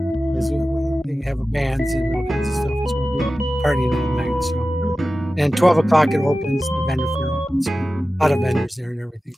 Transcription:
Already playing: F#2 E4
0.14 C#2
1.04 C#3
1.22 A1
1.79 E4
2.14 F#4
2.29 C#2 F#3 A3 E4 G#4
2.69 G#4
2.86 B4
3.18 C2 E3 B3 D#4 C#5
3.36 C#2 B4
3.92 E3 B3 D#4
4.26 C2
4.44 E2
4.98 F#2 E3 B3 D#4
5.52 G#2 F#3 B3 C4
6.07 G4
6.42 G#2 G#4
6.60 D#2 C5
6.99 C5
7.15 C#5
7.48 D#2
7.66 F#2 F#3 A3 E4 G#4
8.22 G#4
8.55 F#3 A3 E4 G#4 A4

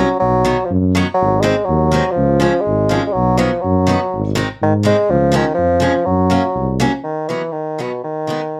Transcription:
Already playing: F#3
0.19 B1 F#3
0.45 D#3 F#3 B3
0.65 F3
0.71 F#2
0.95 D#3 F#3 B3
1.14 F#3
1.21 G#1
1.41 D#3 G#3 C4
1.65 D#2 F#3
1.92 D#3 G#3 C4
2.11 F3
2.17 C#2
2.40 F3 G#3 C#4
2.61 G#3
2.66 G#1
2.89 F3 G#3 C#4
3.07 G#3
3.13 B1 F#3
3.37 D#3 F3 F#3 B3
3.61 F#2 F#3
3.87 D#3 F#3 B3
4.14 G#1
4.35 D#3 G#3 C4
4.61 G#2 D#3
4.83 D#3 G#3 C4
5.10 C#2 F3
5.32 F3 G#3 C#4
5.36 D#3
5.54 F2 F3
5.80 F3 G#3 C#4
6.05 F#2 F#3
6.30 F#3 A#3 C#4
6.56 C2
6.80 F#3 A#3 C#4
7.04 D#3
7.28 D#3 E3 F#3 B3
7.52 D#3
7.78 B2 D#3 F#3 B3
8.04 D#3
8.27 D#3 G#3 B3

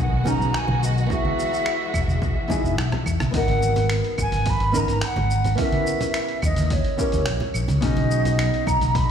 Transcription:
Already playing: D#3 G#3 B3 C#4 D#4 F#4 G#4
0.00 F#5
0.12 B1
0.24 B3 C#4 D#4 G#4 A#5, kick, high conga, low conga, shaker
0.40 B1, shaker
0.54 G#5, finger snap, shaker
0.68 B1, high conga, low conga
0.83 D#5, shaker
0.97 D#5, shaker
1.06 E3 G#3 B3 E4 E5, kick
1.11 F#4 G#4 E5, shaker
1.25 high conga
1.39 shaker
1.54 shaker
1.66 finger snap, claves, shaker
1.94 E1, kick, claves, shaker
2.08 E1, high conga, shaker
2.22 kick, shaker
2.48 B3 D#4 E4 F#4 G#4, kick, high conga, low conga, shaker
2.64 E1, shaker
2.77 B1, finger snap, cross-stick, shaker
2.92 cross-stick, low conga
3.06 E2, kick, claves, shaker
3.20 B1, cross-stick, high conga, shaker
3.31 G#1 B3 D#4, kick, open hi-hat, shaker
3.35 F#4 A#4 F#5
3.48 open hi-hat, high conga
3.62 shaker
3.76 open hi-hat, low conga, shaker
3.90 finger snap, open hi-hat, claves, shaker
4.04 open hi-hat
4.18 G#1 G#5, kick, claves, shaker
4.31 G#1, open hi-hat, high conga, shaker
4.46 B5, kick, open hi-hat, shaker
4.60 G#1, open hi-hat
4.72 B3 C#4 D#4 A#4, kick, high conga, shaker
4.77 A#5
4.88 G#1, open hi-hat, shaker
5.01 F#5, finger snap, open hi-hat, shaker
5.16 G#1, open hi-hat, high conga, low conga
5.30 shaker
5.45 open hi-hat, low conga, shaker
5.55 B3 C#4 E4, kick, open hi-hat, shaker
5.60 G4 A#4 E5
5.72 open hi-hat, high conga
5.87 shaker
6.01 open hi-hat, low conga, shaker
6.14 finger snap, open hi-hat, shaker
6.28 open hi-hat
6.42 D#2 D#5, kick, claves, shaker
6.56 D#2, open hi-hat, high conga, shaker
6.70 C#5, kick, open hi-hat, shaker
6.85 open hi-hat
6.97 B3 C#4 E4 G4 A#4, kick, shaker
7.12 D#2, open hi-hat, shaker
7.26 A#1, finger snap, open hi-hat, shaker
7.40 open hi-hat, low conga
7.54 A#1, claves, shaker
7.68 C#2, open hi-hat, high conga, low conga, shaker
7.81 B1 B3 C#4 D#4 F#4 D#5, kick, open hi-hat, shaker
7.86 G#4
7.97 open hi-hat, high conga
8.11 shaker
8.25 open hi-hat, low conga, shaker
8.39 finger snap, open hi-hat, claves, shaker
8.54 open hi-hat
8.66 B1 A#5, kick, claves, shaker
8.81 B1, open hi-hat, high conga, shaker
8.94 B5, kick, open hi-hat, shaker

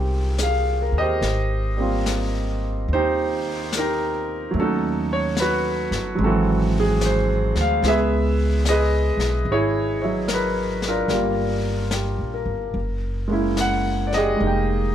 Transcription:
Already playing: C2 G#3 A#3 C4 D#4 F4
0.00 G4
0.38 G#4, snare, hi-hat pedal
0.43 F5
0.82 A#4
0.92 D#2
0.98 G4 C5 D#5
1.21 G#1, brush sweep, snare
1.77 G3 A#3 C4
1.82 F4
2.06 snare, hi-hat pedal
2.88 D#2, brush sweep
2.93 D#4 G4 C5
3.73 snare, hi-hat pedal
3.77 D#4 G4 A#4
4.51 D#2 F#3 A3, brush sweep
4.58 C#4 D#4 F#4 A4
5.13 C#5
5.37 B4, snare, hi-hat pedal
5.42 F#4
5.91 G1, snare
6.15 G#1 F#3 G#3, brush sweep
6.23 E3 C4 F#4 A4
6.80 G#4
7.01 snare, hi-hat pedal
7.05 C5
7.55 D2, snare
7.61 F5
7.82 C#2 G#3 B3 G#4, brush sweep, snare
7.88 G#4 B4 E5
8.65 D#5, snare, hi-hat pedal
8.70 G#4 B4
9.17 B1, snare
9.45 G#1, brush sweep
9.52 E4 G#4 C#5
10.02 F#3 C#5 E5
10.28 A#4, snare, hi-hat pedal
10.34 B4
10.82 snare
10.88 D4 F4 A#4
11.08 G1 G3 A#3 D4, brush sweep, snare
11.13 F4
11.91 G4, snare, hi-hat pedal
12.18 A#1
12.34 A#4
12.46 G1
12.73 F#1, brush sweep
13.28 G#3 A#3 C#4
13.33 E4
13.57 F#5, snare, hi-hat pedal
14.07 D5
14.13 G4 D#5, snare
14.17 G#4
14.36 G#3 A#3, brush sweep
14.41 F1 D#4
14.47 G5

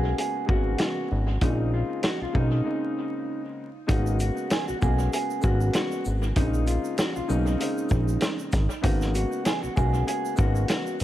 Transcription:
Already playing: B1 C#3 G#3 A#3 B3 F#4 G#4
0.18 G#4, closed hi-hat
0.46 G#1 C#3 G#3 A#3 B3 F#4, kick
0.78 F#4, snare, closed hi-hat
1.12 G#1
1.41 A#1 C#3 G#3 A#3 C4 D#4, kick, closed hi-hat
1.46 D#4
1.74 F4
2.03 F#4, snare, closed hi-hat
2.22 B1 F4
2.33 B1 C#3 G#3 A#3 C4 D#4, kick
2.64 C#3 G#3 A#3 C4 D#4
3.87 G#1 C#3 G#3 A#3 B3 D#4 F#4, kick, closed hi-hat, shaker
4.06 shaker
4.20 F#4, closed hi-hat, shaker
4.37 shaker
4.50 G#4, snare, closed hi-hat, shaker
4.68 B1 F#4, shaker
4.81 B1 C#3 G#3 A#3 B3 F#4 G#4, kick, shaker
4.99 shaker
5.13 G#4, closed hi-hat, shaker
5.30 shaker
5.41 G#1 C#3 G#3 A#3 B3 F#4, kick, shaker
5.61 shaker
5.73 F#4, snare, closed hi-hat, shaker
5.91 shaker
6.05 G#1, shaker
6.23 shaker
6.36 A#1 C#3 G#3 A#3 C4 D#4, kick, closed hi-hat, shaker
6.40 D#4
6.54 shaker
6.67 F4, closed hi-hat, shaker
6.85 shaker
6.98 F#4, snare, closed hi-hat, shaker
7.16 B1 F4, shaker
7.28 B1 C#3 G#3 A#3 C4 D#4, shaker
7.47 shaker
7.58 C#3 G#3 A#3 C4 D#4, closed hi-hat, shaker
7.78 shaker
7.89 kick, shaker
7.91 A#1, shaker
8.08 shaker
8.21 snare, closed hi-hat, shaker
8.39 shaker
8.52 G#1, kick, snare, closed hi-hat, shaker
8.70 shaker
8.81 G#1 C#3 G#3 A#3 B3 D#4 F#4, kick, closed hi-hat, shaker
9.01 snare, shaker
9.14 F#4, closed hi-hat, shaker
9.32 shaker
9.45 G#4, snare, closed hi-hat, shaker
9.63 B1 F#4, shaker
9.75 B1 C#3 G#3 A#3 B3 F#4 G#4, kick, shaker
9.94 shaker
10.07 G#4, closed hi-hat, shaker
10.25 shaker
10.36 C#3 G#3 A#3 B3 F#4, shaker
10.38 G#1 F#4, kick, shaker
10.56 shaker
10.68 F#4, snare, closed hi-hat, shaker
10.87 shaker
11.00 closed hi-hat, shaker

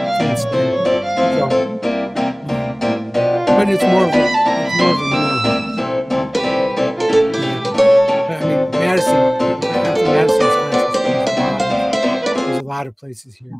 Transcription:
Already playing: C2
0.06 F5
0.20 A#1 C3 G3 A#3 E4 G4 D5
0.39 C#5
0.52 A1 F3 C4 E4 A4 C5
0.73 C#5
0.85 G1 F3 C4 E4 A4 D5
1.05 F5
1.17 F1 F3 C4 E4 A4
1.50 A1 F3 C4 E4 A4
1.70 muted upright bass stroke
1.82 C2 C3 G3 A#3 E4 G4
2.15 E2 C3 G3 A#3 E4 G4
2.48 D2 C3 G3 A#3 E4 G4
2.81 A2 C3 G3 A#3 E4 G4
3.14 B2 F3 B3 D4 G4 B4
3.34 F4
3.47 G2 B2 F3 B3 D4 G4 A4 B4
3.67 D5, muted upright bass stroke
3.80 F2 B2 F3 B3 D4 G4 B4 E5
4.00 G5
4.12 D2 B2 F3 B3 D4 G4 B4 B5
4.34 A5
4.45 C2 C3 G3 A#3 E4 G4 A#5
4.67 B5
4.78 F2 C3 G3 A#3 E4 G4 C6
4.99 D6
5.11 E2 C3 G3 A#3 E4 G4 E6
5.44 D2 C3 G3 A#3 E4 G4
5.77 C2 C3 E3 G3 C4 E4 A4
6.10 D2 C3 E3 G3 C4 E4 A4
6.33 G4 B4
6.43 C2 C3 E3 G3 C4 E4 A4
6.76 B1 C3 E3 G3 C4 E4 A4
6.97 F4 A4
7.08 A1 C#3 E3 A3 C#4 E4 G4
7.13 A4
7.29 E4
7.34 G4
7.42 C#3 E3 A3 C#4 G4
7.61 G4 B4
7.72 E1 C#3 E3 A3 C#4 G4 A4
7.78 C#5
8.08 C#3 E3 A3 C#4 G4
8.40 A1 C3 F3 C4 D4 A4
8.72 C3 F3 C4 D4 A4
8.96 A4 C5
9.06 B1 C3 F3 C4 D4 A4
9.39 A1 C3 F3 C4 D4 A4
9.61 G4 B4
9.72 G1 D3 F3 B3 D4 G4
9.84 E4 G#4
9.94 F4 A4
10.05 D3 F3 B3 D4 G4
10.26 A4 C5
10.38 D2 D3 F3 B3 D4 G4 B4 D5
10.72 D3 F3 B3 D4 G4 B4 D5
10.93 G4 C5
11.04 C2 C3 G3 B3 E4 G4
11.24 C5 E5
11.37 C2 C3 G3 B3 E4 G4
11.57 C5 F5
11.70 D2 C3 G3 B3 E4 G4
11.90 C5 E5
12.02 E2 C3 G3 B3 E4 G4
12.22 B4
12.26 D5
12.35 F2 F3 C4 F4 G#4 C5

